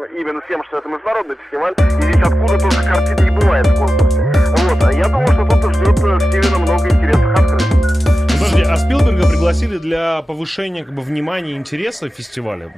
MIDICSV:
0, 0, Header, 1, 4, 480
1, 0, Start_track
1, 0, Key_signature, -1, "minor"
1, 0, Tempo, 465116
1, 1840, Time_signature, 4, 2, 24, 8
1, 12301, End_track
2, 0, Start_track
2, 0, Title_t, "Harp"
2, 0, Program_c, 0, 46
2, 1839, Note_on_c, 0, 74, 92
2, 2079, Note_on_c, 0, 72, 79
2, 2555, Note_off_c, 0, 74, 0
2, 2559, Note_on_c, 0, 74, 73
2, 2799, Note_on_c, 0, 77, 92
2, 3035, Note_off_c, 0, 74, 0
2, 3039, Note_on_c, 0, 74, 79
2, 3275, Note_off_c, 0, 77, 0
2, 3279, Note_on_c, 0, 77, 88
2, 3515, Note_off_c, 0, 72, 0
2, 3519, Note_on_c, 0, 72, 80
2, 3755, Note_off_c, 0, 74, 0
2, 3759, Note_on_c, 0, 74, 99
2, 3995, Note_off_c, 0, 72, 0
2, 3999, Note_on_c, 0, 72, 95
2, 4476, Note_off_c, 0, 74, 0
2, 4480, Note_on_c, 0, 74, 82
2, 4715, Note_off_c, 0, 77, 0
2, 4719, Note_on_c, 0, 77, 84
2, 4955, Note_off_c, 0, 74, 0
2, 4959, Note_on_c, 0, 74, 84
2, 5195, Note_off_c, 0, 77, 0
2, 5199, Note_on_c, 0, 77, 77
2, 5435, Note_off_c, 0, 74, 0
2, 5439, Note_on_c, 0, 74, 73
2, 5675, Note_off_c, 0, 74, 0
2, 5679, Note_on_c, 0, 74, 87
2, 5915, Note_off_c, 0, 72, 0
2, 5920, Note_on_c, 0, 72, 75
2, 6396, Note_off_c, 0, 74, 0
2, 6400, Note_on_c, 0, 74, 82
2, 6635, Note_off_c, 0, 77, 0
2, 6639, Note_on_c, 0, 77, 97
2, 6875, Note_off_c, 0, 74, 0
2, 6880, Note_on_c, 0, 74, 80
2, 7117, Note_off_c, 0, 77, 0
2, 7121, Note_on_c, 0, 77, 79
2, 7356, Note_off_c, 0, 72, 0
2, 7360, Note_on_c, 0, 72, 87
2, 7596, Note_off_c, 0, 74, 0
2, 7600, Note_on_c, 0, 74, 88
2, 7798, Note_off_c, 0, 74, 0
2, 7836, Note_off_c, 0, 72, 0
2, 7840, Note_on_c, 0, 72, 94
2, 8037, Note_off_c, 0, 72, 0
2, 8319, Note_on_c, 0, 74, 80
2, 8517, Note_off_c, 0, 74, 0
2, 8556, Note_off_c, 0, 77, 0
2, 8560, Note_on_c, 0, 77, 80
2, 8757, Note_off_c, 0, 77, 0
2, 8800, Note_on_c, 0, 74, 82
2, 8997, Note_off_c, 0, 74, 0
2, 9039, Note_on_c, 0, 77, 75
2, 9237, Note_off_c, 0, 77, 0
2, 9279, Note_on_c, 0, 74, 70
2, 9477, Note_off_c, 0, 74, 0
2, 9519, Note_on_c, 0, 74, 88
2, 9743, Note_off_c, 0, 74, 0
2, 12301, End_track
3, 0, Start_track
3, 0, Title_t, "808-style bass"
3, 0, Program_c, 1, 38
3, 1839, Note_on_c, 1, 38, 113
3, 2185, Note_off_c, 1, 38, 0
3, 2199, Note_on_c, 1, 38, 106
3, 2315, Note_off_c, 1, 38, 0
3, 2319, Note_on_c, 1, 38, 111
3, 3241, Note_off_c, 1, 38, 0
3, 3280, Note_on_c, 1, 38, 105
3, 3510, Note_off_c, 1, 38, 0
3, 3520, Note_on_c, 1, 38, 106
3, 3750, Note_off_c, 1, 38, 0
3, 3759, Note_on_c, 1, 38, 113
3, 4105, Note_off_c, 1, 38, 0
3, 4119, Note_on_c, 1, 38, 106
3, 4359, Note_on_c, 1, 50, 99
3, 4375, Note_off_c, 1, 38, 0
3, 4474, Note_off_c, 1, 50, 0
3, 4479, Note_on_c, 1, 38, 102
3, 4940, Note_off_c, 1, 38, 0
3, 4960, Note_on_c, 1, 38, 107
3, 5319, Note_on_c, 1, 50, 101
3, 5335, Note_off_c, 1, 38, 0
3, 5433, Note_off_c, 1, 50, 0
3, 5440, Note_on_c, 1, 38, 103
3, 5670, Note_off_c, 1, 38, 0
3, 5679, Note_on_c, 1, 38, 112
3, 6025, Note_off_c, 1, 38, 0
3, 6039, Note_on_c, 1, 38, 104
3, 6154, Note_off_c, 1, 38, 0
3, 6159, Note_on_c, 1, 38, 108
3, 7081, Note_off_c, 1, 38, 0
3, 7120, Note_on_c, 1, 38, 110
3, 7350, Note_off_c, 1, 38, 0
3, 7360, Note_on_c, 1, 45, 104
3, 7590, Note_off_c, 1, 45, 0
3, 7600, Note_on_c, 1, 38, 111
3, 7839, Note_on_c, 1, 45, 98
3, 7855, Note_off_c, 1, 38, 0
3, 7953, Note_off_c, 1, 45, 0
3, 7959, Note_on_c, 1, 38, 105
3, 8305, Note_off_c, 1, 38, 0
3, 8320, Note_on_c, 1, 38, 105
3, 8780, Note_off_c, 1, 38, 0
3, 8800, Note_on_c, 1, 38, 105
3, 9260, Note_off_c, 1, 38, 0
3, 9280, Note_on_c, 1, 38, 104
3, 9510, Note_off_c, 1, 38, 0
3, 9520, Note_on_c, 1, 38, 107
3, 9966, Note_off_c, 1, 38, 0
3, 12301, End_track
4, 0, Start_track
4, 0, Title_t, "Drums"
4, 1839, Note_on_c, 9, 36, 127
4, 1840, Note_on_c, 9, 42, 89
4, 1943, Note_off_c, 9, 36, 0
4, 1943, Note_off_c, 9, 42, 0
4, 1961, Note_on_c, 9, 42, 65
4, 2065, Note_off_c, 9, 42, 0
4, 2080, Note_on_c, 9, 42, 65
4, 2183, Note_off_c, 9, 42, 0
4, 2199, Note_on_c, 9, 36, 98
4, 2200, Note_on_c, 9, 42, 58
4, 2302, Note_off_c, 9, 36, 0
4, 2303, Note_off_c, 9, 42, 0
4, 2318, Note_on_c, 9, 42, 91
4, 2421, Note_off_c, 9, 42, 0
4, 2560, Note_on_c, 9, 42, 85
4, 2663, Note_off_c, 9, 42, 0
4, 2680, Note_on_c, 9, 42, 68
4, 2784, Note_off_c, 9, 42, 0
4, 2799, Note_on_c, 9, 42, 83
4, 2800, Note_on_c, 9, 38, 124
4, 2807, Note_on_c, 9, 39, 104
4, 2902, Note_off_c, 9, 42, 0
4, 2903, Note_off_c, 9, 38, 0
4, 2910, Note_off_c, 9, 39, 0
4, 2919, Note_on_c, 9, 42, 57
4, 3022, Note_off_c, 9, 42, 0
4, 3040, Note_on_c, 9, 42, 75
4, 3144, Note_off_c, 9, 42, 0
4, 3160, Note_on_c, 9, 42, 56
4, 3263, Note_off_c, 9, 42, 0
4, 3280, Note_on_c, 9, 36, 99
4, 3280, Note_on_c, 9, 42, 81
4, 3383, Note_off_c, 9, 36, 0
4, 3383, Note_off_c, 9, 42, 0
4, 3519, Note_on_c, 9, 42, 83
4, 3520, Note_on_c, 9, 36, 89
4, 3622, Note_off_c, 9, 42, 0
4, 3623, Note_off_c, 9, 36, 0
4, 3759, Note_on_c, 9, 36, 124
4, 3759, Note_on_c, 9, 42, 91
4, 3862, Note_off_c, 9, 36, 0
4, 3862, Note_off_c, 9, 42, 0
4, 3881, Note_on_c, 9, 42, 64
4, 3984, Note_off_c, 9, 42, 0
4, 3999, Note_on_c, 9, 42, 66
4, 4103, Note_off_c, 9, 42, 0
4, 4119, Note_on_c, 9, 36, 97
4, 4119, Note_on_c, 9, 42, 58
4, 4222, Note_off_c, 9, 36, 0
4, 4222, Note_off_c, 9, 42, 0
4, 4238, Note_on_c, 9, 42, 96
4, 4341, Note_off_c, 9, 42, 0
4, 4479, Note_on_c, 9, 36, 106
4, 4480, Note_on_c, 9, 46, 90
4, 4583, Note_off_c, 9, 36, 0
4, 4583, Note_off_c, 9, 46, 0
4, 4600, Note_on_c, 9, 42, 68
4, 4703, Note_off_c, 9, 42, 0
4, 4719, Note_on_c, 9, 38, 125
4, 4719, Note_on_c, 9, 42, 82
4, 4727, Note_on_c, 9, 39, 103
4, 4822, Note_off_c, 9, 42, 0
4, 4823, Note_off_c, 9, 38, 0
4, 4830, Note_off_c, 9, 39, 0
4, 4838, Note_on_c, 9, 42, 58
4, 4942, Note_off_c, 9, 42, 0
4, 4959, Note_on_c, 9, 36, 92
4, 4960, Note_on_c, 9, 42, 81
4, 5063, Note_off_c, 9, 36, 0
4, 5063, Note_off_c, 9, 42, 0
4, 5080, Note_on_c, 9, 42, 59
4, 5183, Note_off_c, 9, 42, 0
4, 5200, Note_on_c, 9, 42, 84
4, 5303, Note_off_c, 9, 42, 0
4, 5439, Note_on_c, 9, 42, 84
4, 5440, Note_on_c, 9, 36, 92
4, 5543, Note_off_c, 9, 36, 0
4, 5543, Note_off_c, 9, 42, 0
4, 5679, Note_on_c, 9, 36, 124
4, 5680, Note_on_c, 9, 42, 92
4, 5783, Note_off_c, 9, 36, 0
4, 5783, Note_off_c, 9, 42, 0
4, 5801, Note_on_c, 9, 42, 66
4, 5905, Note_off_c, 9, 42, 0
4, 5920, Note_on_c, 9, 42, 65
4, 6023, Note_off_c, 9, 42, 0
4, 6039, Note_on_c, 9, 36, 95
4, 6040, Note_on_c, 9, 42, 58
4, 6142, Note_off_c, 9, 36, 0
4, 6143, Note_off_c, 9, 42, 0
4, 6158, Note_on_c, 9, 42, 96
4, 6261, Note_off_c, 9, 42, 0
4, 6400, Note_on_c, 9, 42, 87
4, 6503, Note_off_c, 9, 42, 0
4, 6520, Note_on_c, 9, 42, 67
4, 6624, Note_off_c, 9, 42, 0
4, 6638, Note_on_c, 9, 42, 84
4, 6639, Note_on_c, 9, 38, 127
4, 6647, Note_on_c, 9, 39, 100
4, 6742, Note_off_c, 9, 42, 0
4, 6743, Note_off_c, 9, 38, 0
4, 6750, Note_off_c, 9, 39, 0
4, 6758, Note_on_c, 9, 42, 56
4, 6862, Note_off_c, 9, 42, 0
4, 6881, Note_on_c, 9, 42, 79
4, 6984, Note_off_c, 9, 42, 0
4, 7001, Note_on_c, 9, 42, 59
4, 7104, Note_off_c, 9, 42, 0
4, 7120, Note_on_c, 9, 36, 97
4, 7120, Note_on_c, 9, 42, 80
4, 7223, Note_off_c, 9, 36, 0
4, 7223, Note_off_c, 9, 42, 0
4, 7360, Note_on_c, 9, 36, 94
4, 7360, Note_on_c, 9, 42, 81
4, 7463, Note_off_c, 9, 36, 0
4, 7463, Note_off_c, 9, 42, 0
4, 7600, Note_on_c, 9, 36, 124
4, 7600, Note_on_c, 9, 42, 87
4, 7703, Note_off_c, 9, 36, 0
4, 7703, Note_off_c, 9, 42, 0
4, 7722, Note_on_c, 9, 42, 64
4, 7825, Note_off_c, 9, 42, 0
4, 7841, Note_on_c, 9, 38, 100
4, 7841, Note_on_c, 9, 42, 66
4, 7848, Note_on_c, 9, 39, 78
4, 7944, Note_off_c, 9, 38, 0
4, 7944, Note_off_c, 9, 42, 0
4, 7951, Note_off_c, 9, 39, 0
4, 7959, Note_on_c, 9, 36, 94
4, 7960, Note_on_c, 9, 42, 57
4, 8062, Note_off_c, 9, 36, 0
4, 8063, Note_off_c, 9, 42, 0
4, 8080, Note_on_c, 9, 42, 57
4, 8140, Note_off_c, 9, 42, 0
4, 8140, Note_on_c, 9, 42, 70
4, 8200, Note_off_c, 9, 42, 0
4, 8200, Note_on_c, 9, 42, 79
4, 8260, Note_off_c, 9, 42, 0
4, 8260, Note_on_c, 9, 42, 92
4, 8320, Note_on_c, 9, 36, 103
4, 8320, Note_on_c, 9, 46, 85
4, 8363, Note_off_c, 9, 42, 0
4, 8423, Note_off_c, 9, 36, 0
4, 8423, Note_off_c, 9, 46, 0
4, 8440, Note_on_c, 9, 42, 65
4, 8543, Note_off_c, 9, 42, 0
4, 8558, Note_on_c, 9, 42, 81
4, 8559, Note_on_c, 9, 38, 124
4, 8567, Note_on_c, 9, 39, 101
4, 8662, Note_off_c, 9, 42, 0
4, 8663, Note_off_c, 9, 38, 0
4, 8670, Note_off_c, 9, 39, 0
4, 8679, Note_on_c, 9, 42, 57
4, 8782, Note_off_c, 9, 42, 0
4, 8800, Note_on_c, 9, 36, 88
4, 8801, Note_on_c, 9, 42, 80
4, 8903, Note_off_c, 9, 36, 0
4, 8904, Note_off_c, 9, 42, 0
4, 8920, Note_on_c, 9, 42, 58
4, 9024, Note_off_c, 9, 42, 0
4, 9040, Note_on_c, 9, 42, 80
4, 9143, Note_off_c, 9, 42, 0
4, 9280, Note_on_c, 9, 36, 92
4, 9280, Note_on_c, 9, 42, 82
4, 9383, Note_off_c, 9, 36, 0
4, 9383, Note_off_c, 9, 42, 0
4, 9519, Note_on_c, 9, 49, 88
4, 9520, Note_on_c, 9, 36, 108
4, 9623, Note_off_c, 9, 36, 0
4, 9623, Note_off_c, 9, 49, 0
4, 12301, End_track
0, 0, End_of_file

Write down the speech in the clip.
именно тем, что это международный фестиваль, и здесь откуда только картин не бывает в конкурсе. Вот, я думаю, что тут ждет э, Стивена много интересных открытий. Ну, подожди, а Спилберга пригласили для повышения как бы, внимания и интереса фестиваля?